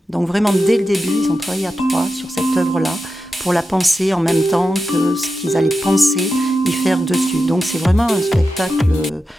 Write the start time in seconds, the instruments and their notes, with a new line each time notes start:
0.47 vibraphone G4, open hi-hat
0.60 vibraphone G4
0.95 open hi-hat
1.08 vibraphone D4
1.42 open hi-hat
1.79 vibraphone C4
1.90 open hi-hat
2.37 vibraphone C4, open hi-hat
2.85 open hi-hat
3.33 open hi-hat
3.80 open hi-hat
4.28 vibraphone G4, open hi-hat
4.41 vibraphone G4
4.76 open hi-hat
4.89 vibraphone D4
5.23 open hi-hat
5.47 vibraphone G4
5.60 vibraphone G4
5.71 open hi-hat
5.84 vibraphone D4
5.95 vibraphone D4
6.19 open hi-hat
6.32 vibraphone C4
6.66 open hi-hat
7.14 vibraphone C4, open hi-hat
7.27 vibraphone C4
7.61 open hi-hat
7.85 kick, closed hi-hat
7.97 closed hi-hat
8.08 vibraphone G4, closed hi-hat, open hi-hat
8.22 vibraphone G4
8.32 kick, snare, closed hi-hat
8.57 closed hi-hat, open hi-hat
8.70 vibraphone D4
8.80 kick, closed hi-hat
8.94 closed hi-hat
9.04 closed hi-hat, open hi-hat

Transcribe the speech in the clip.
Donc vraiment, dès le début, ils ont travaillé à trois sur cette œuvre-là pour la penser en même temps que ce qu'ils allaient penser y faire dessus. Donc c'est vraiment un spectacle.